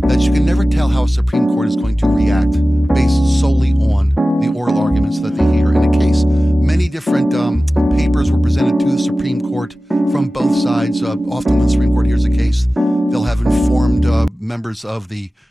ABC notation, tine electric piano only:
X:1
M:4/4
L:1/16
Q:"Swing 16ths" 1/4=84
K:Bdor
V:1 name="Tine electric piano"
[F,A,B,D]6 z [F,A,B,D]3 z [F,A,B,D]4- [F,A,B,D] | [E,G,B,C]6 z [E,G,B,C]2 z [E,G,B,C]4 [F,A,B,D]2 | [F,A,B,D]6 z [F,A,B,D]3 z [F,A,B,D]4- [F,A,B,D] | [F,A,CD]6 z [F,A,CD]2 z [F,A,CD]6 |
[F,A,B,D]6 z [F,A,B,D]3 z [F,A,B,D]4- [F,A,B,D] |]